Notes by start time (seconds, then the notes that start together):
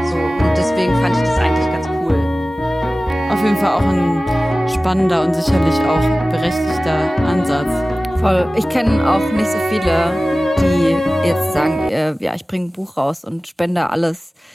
Already playing: D#2 C#4 F4
0.14 C#4 F4
0.39 D#2 D#4 A#4, frame drum
0.63 A#3
0.88 A#1 C#4
1.12 A#3 D#4, frame drum
1.36 D#2 D#4 F#4
1.61 frame drum
1.85 F#4
2.09 D#2 C#4 A#4, frame drum
2.58 A#1 D#4
2.82 B3 F#4, frame drum
3.07 D#2 C#4
3.30 F#4 G#4, frame drum
3.54 D#4
3.78 D#2 C#4, frame drum
4.26 A#1 D#4
4.50 F#4, frame drum
4.75 D#2 F#4
4.99 F#4, frame drum
5.23 D#4
5.46 D#2 C#4 D#4 G#4, frame drum
5.95 A#1 D#4
6.19 F#4, frame drum
6.45 D#2 D#4
6.69 C#4 F#4, frame drum
6.92 D#4
7.17 D#2 A#3 C#4, frame drum
7.42 frame drum
7.65 A#1 A#3 D#4, frame drum
7.90 F#4, frame drum
8.15 D#2
8.39 F#4 G#4, frame drum
8.63 D#4 A#4
8.87 D#2 C#4 D#4 B4, frame drum
9.35 F#2 D#4 F#4 C#5
9.59 F#4
9.85 D#2 F4
10.08 D#4 F#4, frame drum
10.32 D#4
10.56 D#2 C#4, frame drum
10.83 C#4
11.05 F#2 D#4
11.30 F#4, frame drum
11.54 D#2 D#4
11.78 F#4, frame drum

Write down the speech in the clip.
So, und deswegen fand ich das eigentlich ganz cool. Auf jeden Fall auch ein spannender und sicherlich auch berechtigter Ansatz. Voll. Ich kenne auch nicht so viele, die jetzt sagen, äh, ja, ich bringe ein Buch raus und spende alles